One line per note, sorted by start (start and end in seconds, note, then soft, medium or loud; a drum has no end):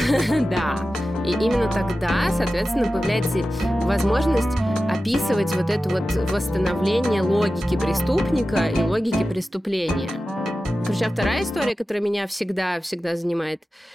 0.00 0.53 A1 medium
0.00 high conga soft
0.00 low conga medium
0.00 claves medium
0.00 maracas medium
0.08 0.18 E3 medium
0.08 0.19 G3 medium
0.08 0.19 A#3 medium
0.08 0.19 D4 medium
0.18 high bongo medium
0.18 high conga soft
0.18 low conga medium
0.18 high timbale medium
0.18 maracas medium
0.28 0.55 F3 medium
0.28 0.55 G3 medium
0.28 0.55 C#4 medium
0.28 0.55 E4 medium
0.38 high bongo soft
0.38 high conga soft
0.38 maracas soft
0.57 1.46 D2 medium
0.57 0.93 G3 medium
0.57 high bongo medium
0.57 low bongo medium
0.57 high conga medium
0.57 high timbale medium
0.57 low timbale medium
0.57 claves medium
0.57 maracas soft
0.67 0.87 F3 medium
0.67 0.87 G3 medium
0.67 0.87 C#4 medium
0.67 0.87 E4 medium
0.76 high bongo soft
0.76 high conga medium
0.76 maracas medium
0.95 1.08 F3 medium
0.95 1.35 F3 medium
0.95 1.09 A3 medium
0.95 1.09 C4 medium
0.95 1.09 D4 medium
0.95 high bongo medium
0.95 high timbale medium
0.95 maracas medium
1.14 1.47 F3 medium
1.14 1.48 A3 medium
1.14 1.48 C4 medium
1.14 1.48 D4 loud
1.14 high conga soft
1.14 maracas soft
1.32 1.54 A3 loud
1.32 high bongo medium
1.32 high conga loud
1.32 high timbale medium
1.32 claves medium
1.32 maracas soft
1.51 2.05 A1 loud
1.51 1.90 G3 loud
1.51 high conga soft
1.51 high timbale medium
1.51 maracas medium
1.62 1.95 F3 medium
1.62 1.95 A3 medium
1.62 1.95 C4 medium
1.62 1.95 F4 medium
1.71 high bongo medium
1.71 high conga soft
1.71 maracas medium
1.90 high conga soft
1.90 high timbale medium
1.90 maracas soft
2.08 2.98 G1 medium
2.08 2.47 F3 medium
2.08 2.28 F3 medium
2.08 2.47 A3 medium
2.08 2.47 C4 medium
2.08 2.47 D4 medium
2.08 high bongo medium
2.08 low bongo medium
2.08 high conga medium
2.08 high timbale medium
2.08 claves medium
2.08 maracas soft
2.28 2.69 F3 medium
2.28 high conga medium
2.28 maracas medium
2.47 high bongo medium
2.47 high conga soft
2.47 high timbale medium
2.47 claves medium
2.47 maracas medium
2.65 3.05 A#3 loud
2.65 high bongo soft
2.65 high conga soft
2.65 high timbale medium
2.65 maracas soft
2.84 high bongo medium
2.84 high conga loud
2.84 high timbale medium
2.84 maracas soft
2.95 3.08 F3 medium
2.95 3.08 A#3 medium
2.95 3.08 B3 medium
2.95 3.08 D#4 medium
3.03 3.57 B1 medium
3.03 high bongo medium
3.03 high conga soft
3.03 low conga medium
3.03 high timbale loud
3.03 claves medium
3.03 maracas medium
3.14 3.27 F3 medium
3.14 3.27 A#3 medium
3.14 3.27 B3 medium
3.14 3.28 D#4 loud
3.23 high bongo medium
3.23 high conga soft
3.23 low conga medium
3.23 high timbale medium
3.23 maracas medium
3.31 3.59 F3 medium
3.31 3.59 A#3 medium
3.31 3.59 B3 medium
3.31 3.59 D#4 loud
3.42 high bongo medium
3.42 high conga soft
3.42 maracas soft
3.60 4.51 C2 medium
3.60 low bongo medium
3.60 high conga medium
3.60 high timbale medium
3.60 low timbale medium
3.60 claves medium
3.60 maracas soft
3.64 4.05 A#3 medium
3.70 3.90 F3 medium
3.70 3.91 A#3 medium
3.70 3.91 B3 medium
3.70 3.91 D#4 medium
3.81 low bongo medium
3.81 high conga medium
3.81 maracas medium
3.98 4.12 E3 medium
3.98 4.13 G3 medium
3.98 4.12 B3 medium
3.98 4.13 D4 medium
3.98 high bongo medium
3.98 high conga soft
3.98 high timbale medium
3.98 maracas medium
4.03 4.42 G3 loud
4.18 4.52 E3 medium
4.18 4.52 G3 medium
4.18 4.52 B3 medium
4.18 4.52 D4 medium
4.18 high conga soft
4.18 maracas soft
4.37 high bongo medium
4.37 high conga loud
4.37 high timbale medium
4.37 claves medium
4.37 maracas soft
4.41 4.61 B3 loud
4.56 5.10 G2 loud
4.56 4.96 A3 loud
4.56 high conga soft
4.56 high timbale medium
4.56 maracas medium
4.66 5.00 E3 medium
4.66 5.00 G3 medium
4.66 5.00 B3 medium
4.66 5.00 D4 medium
4.76 high bongo medium
4.76 high conga soft
4.76 maracas medium
4.94 high conga soft
4.94 high timbale medium
4.94 maracas soft
5.13 6.03 G2 medium
5.13 5.52 E3 medium
5.13 5.52 G3 medium
5.13 5.36 G3 medium
5.13 5.52 B3 medium
5.13 5.52 D4 medium
5.13 high bongo medium
5.13 low bongo medium
5.13 high conga medium
5.13 high timbale medium
5.13 low timbale medium
5.13 claves medium
5.13 maracas soft
5.31 5.74 E3 medium
5.31 high conga medium
5.31 maracas medium
5.51 high bongo medium
5.51 high conga soft
5.51 high timbale loud
5.51 claves medium
5.51 maracas medium
5.70 6.10 D3 medium
5.70 high bongo soft
5.70 high conga soft
5.70 high timbale medium
5.70 maracas soft
5.89 high bongo medium
5.89 high conga loud
5.89 high timbale medium
5.89 maracas soft
6.00 6.13 F3 medium
6.00 6.13 A3 medium
6.00 6.13 A#3 medium
6.00 6.13 D4 medium
6.09 6.62 C2 loud
6.09 high conga soft
6.09 low conga medium
6.09 high timbale medium
6.09 claves medium
6.09 maracas medium
6.18 6.28 F3 medium
6.18 6.28 A3 medium
6.18 6.28 A#3 medium
6.18 6.28 D4 loud
6.28 high bongo medium
6.28 high conga soft
6.28 high timbale medium
6.28 maracas medium
6.37 6.64 E3 medium
6.37 6.64 A3 medium
6.37 6.64 A#3 medium
6.37 6.64 D4 medium
6.47 6.70 E3 medium
6.47 high bongo soft
6.47 high conga soft
6.47 maracas soft
6.65 7.55 F2 medium
6.65 7.04 G3 medium
6.65 high bongo medium
6.65 low bongo medium
6.65 high conga medium
6.65 high timbale medium
6.65 low timbale medium
6.65 claves medium
6.65 maracas soft
6.75 6.95 E3 medium
6.75 6.95 A3 medium
6.75 6.95 A#3 medium
6.75 6.95 D4 medium
6.84 high bongo soft
6.84 high conga medium
6.84 maracas medium
7.03 7.17 D3 medium
7.03 7.17 G3 medium
7.03 7.24 G3 medium
7.03 7.17 A3 medium
7.03 7.17 C4 medium
7.03 high bongo medium
7.03 high conga soft
7.03 high timbale medium
7.03 maracas medium
7.22 7.56 D3 medium
7.22 7.61 F3 loud
7.22 7.56 G3 medium
7.22 7.56 A3 medium
7.22 7.56 C4 medium
7.22 high conga soft
7.22 maracas soft
7.42 high bongo medium
7.42 high conga loud
7.42 high timbale medium
7.42 claves medium
7.42 maracas soft
7.60 8.14 C2 loud
7.60 7.80 F3 medium
7.60 high conga soft
7.60 high timbale medium
7.60 maracas medium
7.70 8.04 D3 medium
7.70 8.04 G3 medium
7.70 8.04 A3 medium
7.70 8.04 C4 medium
7.79 7.99 G3 medium
7.79 high bongo medium
7.79 high conga soft
7.79 maracas medium
7.98 8.36 F3 loud
7.98 high conga soft
7.98 high timbale medium
7.98 maracas soft
8.18 8.54 A1 medium
8.18 8.56 D3 medium
8.18 8.54 G3 medium
8.18 8.54 A3 medium
8.18 8.54 C4 medium
8.18 high bongo medium
8.18 low bongo medium
8.18 high conga medium
8.18 high timbale medium
8.18 claves medium
8.18 maracas soft
8.36 high conga medium
8.36 maracas medium
8.55 8.70 A1 loud
8.55 8.68 G3 loud
8.55 8.68 A3 medium
8.55 8.65 A3 medium
8.55 8.68 C4 medium
8.55 low bongo medium
8.55 low conga loud
8.55 high timbale loud
8.55 claves loud
8.55 maracas medium
8.73 8.89 A1 loud
8.73 8.86 G3 loud
8.73 8.86 A3 loud
8.73 8.85 A3 loud
8.73 8.86 C4 loud
8.73 low bongo loud
8.73 low conga loud
8.73 high timbale loud
8.73 claves loud
8.73 maracas medium
9.12 9.27 A1 loud
9.12 9.25 G3 loud
9.12 9.25 A3 loud
9.12 9.22 A3 medium
9.12 9.25 C4 loud
9.12 low bongo medium
9.12 low conga loud
9.12 high timbale loud
9.12 claves loud
9.12 maracas loud
9.88 10.03 F2 medium
9.88 10.01 F3 medium
9.88 9.98 F3 medium
9.88 10.01 A3 loud
9.88 10.01 C4 medium
9.88 low bongo loud
9.88 low conga loud
9.88 high timbale loud
9.88 claves loud
9.88 maracas medium
10.07 10.28 D3 medium
10.07 10.28 F3 medium
10.07 10.28 A3 medium
10.07 10.25 A3 medium
10.07 10.28 C4 medium
10.07 high bongo medium
10.07 high conga soft
10.07 high timbale medium
10.07 maracas medium
10.26 10.67 G3 medium
10.26 high conga soft
10.26 maracas soft
10.36 10.57 D3 medium
10.36 10.57 F3 medium
10.36 10.57 A3 medium
10.36 10.57 C4 medium
10.46 high bongo medium
10.46 high conga medium
10.46 high timbale medium
10.46 claves medium
10.46 maracas soft
10.65 11.19 A#2 medium
10.65 11.05 D3 medium
10.65 11.05 F3 medium
10.65 11.23 F3 medium
10.65 11.06 A3 medium
10.65 11.06 D4 medium
10.65 high conga soft
10.65 high timbale medium
10.65 maracas medium
10.84 high bongo medium
10.84 high conga soft
10.84 maracas medium
11.04 high conga soft
11.04 high timbale medium
11.04 maracas soft
11.20 11.70 D2 medium
11.20 11.60 D3 medium
11.20 11.60 F3 medium
11.20 11.60 A3 medium
11.20 11.60 C4 loud
11.20 high bongo medium
11.20 low bongo medium
11.20 high conga medium
11.20 high timbale medium
11.20 low timbale medium
11.20 claves medium
11.20 maracas soft
11.41 high conga medium
11.41 maracas medium
11.61 11.70 G#3 medium
11.61 high bongo medium
11.61 high conga soft
11.61 high timbale loud
11.61 claves medium
11.61 maracas medium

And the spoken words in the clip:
да. И именно тогда, соответственно, появляется возможность описывать вот это вот восстановление логики преступника и логики преступления. Короче, а вторая история, которая меня всегда-всегда занимает,